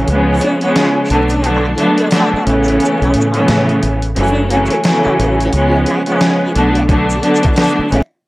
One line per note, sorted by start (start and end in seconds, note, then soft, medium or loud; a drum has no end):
0.08 0.39 C#2 loud
0.08 0.58 C#3 medium
0.08 0.58 F3 medium
0.08 0.58 G#3 medium
0.08 0.58 B3 medium
0.08 0.59 C#4 loud
0.08 closed hi-hat medium
0.41 closed hi-hat medium
0.61 1.09 C#3 loud
0.61 1.09 F3 medium
0.61 1.09 G#3 medium
0.61 1.09 B3 medium
0.61 1.09 C#4 loud
0.61 closed hi-hat soft
0.76 snare loud
0.76 closed hi-hat medium
1.10 1.74 B1 loud
1.10 1.33 D3 medium
1.10 1.33 F#3 medium
1.10 1.33 A3 medium
1.10 1.33 B3 medium
1.10 1.33 D4 loud
1.10 closed hi-hat medium
1.30 closed hi-hat soft
1.42 1.75 D3 medium
1.42 1.75 F#3 medium
1.42 1.75 A3 medium
1.42 1.75 B3 medium
1.42 1.75 D4 loud
1.42 closed hi-hat medium
1.76 2.09 D3 medium
1.76 2.09 F#3 medium
1.76 2.09 A3 medium
1.76 2.09 B3 medium
1.76 2.09 D4 loud
1.76 closed hi-hat medium
1.98 closed hi-hat medium
2.11 2.45 D3 loud
2.11 2.46 F#3 medium
2.11 2.43 A3 medium
2.11 2.44 B3 medium
2.11 2.46 D4 loud
2.11 snare loud
2.11 closed hi-hat medium
2.33 muted fingered electric bass stroke soft
2.44 2.77 A1 medium
2.44 3.26 C#3 loud
2.44 3.26 E3 medium
2.44 3.26 A3 medium
2.44 3.26 B3 medium
2.44 3.26 C#4 loud
2.44 closed hi-hat medium
2.68 closed hi-hat medium
2.80 closed hi-hat medium
3.02 3.13 B1 medium
3.02 closed hi-hat soft
3.14 3.46 A2 loud
3.14 closed hi-hat medium
3.34 3.96 C#3 loud
3.34 3.96 E3 medium
3.34 3.96 A3 medium
3.34 3.96 B3 medium
3.34 3.96 C#4 loud
3.34 closed hi-hat soft
3.48 3.80 A2 loud
3.48 snare loud
3.48 closed hi-hat medium
3.69 closed hi-hat soft
3.83 4.14 A1 medium
3.83 closed hi-hat medium
4.02 closed hi-hat medium
4.16 4.68 F#1 loud
4.16 4.48 C#3 medium
4.16 4.48 E3 medium
4.16 4.49 F#3 medium
4.16 4.48 A3 medium
4.16 4.49 C#4 loud
4.16 closed hi-hat medium
4.49 4.82 C#3 medium
4.49 4.82 E3 medium
4.49 4.82 F#3 medium
4.49 4.82 A3 medium
4.49 4.82 C#4 loud
4.49 closed hi-hat medium
4.70 closed hi-hat medium
4.84 5.52 C#3 medium
4.84 5.53 E3 medium
4.84 5.53 F#3 medium
4.84 5.53 A3 medium
4.84 5.53 C#4 loud
4.84 snare loud
4.84 closed hi-hat loud
5.06 muted fingered electric bass stroke soft
5.19 5.50 A1 medium
5.19 closed hi-hat medium
5.41 closed hi-hat medium
5.53 5.84 C#2 loud
5.53 6.04 C#3 medium
5.53 6.04 F3 medium
5.53 6.04 G#3 medium
5.53 6.04 B3 medium
5.53 6.04 C#4 loud
5.53 closed hi-hat medium
5.86 closed hi-hat medium
6.06 6.54 C#3 loud
6.06 6.54 F3 medium
6.06 6.54 G#3 medium
6.06 6.55 B3 medium
6.06 6.55 C#4 loud
6.06 closed hi-hat soft
6.21 snare loud
6.21 closed hi-hat medium
6.55 7.20 B1 medium
6.55 6.78 D3 loud
6.55 6.78 F#3 medium
6.55 6.78 A3 medium
6.55 6.79 B3 medium
6.55 6.79 D4 loud
6.55 closed hi-hat medium
6.75 closed hi-hat soft
6.87 7.20 D3 medium
6.87 7.20 F#3 medium
6.87 7.20 A3 medium
6.87 7.20 B3 medium
6.87 7.20 D4 loud
6.87 kick loud
6.87 closed hi-hat medium
7.21 7.54 D3 medium
7.21 7.54 F#3 medium
7.21 7.54 A3 medium
7.21 7.55 B3 medium
7.21 7.55 D4 loud
7.21 closed hi-hat medium
7.43 kick medium
7.43 closed hi-hat medium
7.56 7.91 D3 loud
7.56 7.91 F#3 medium
7.56 7.89 A3 medium
7.56 7.89 B3 medium
7.56 7.91 D4 loud
7.56 snare loud
7.56 closed hi-hat loud
7.79 muted fingered electric bass stroke soft
7.90 8.03 A1 loud
7.90 8.03 C#3 loud
7.90 8.03 E3 medium
7.90 8.03 A3 medium
7.90 8.03 B3 medium
7.90 8.03 C#4 loud
7.90 closed hi-hat medium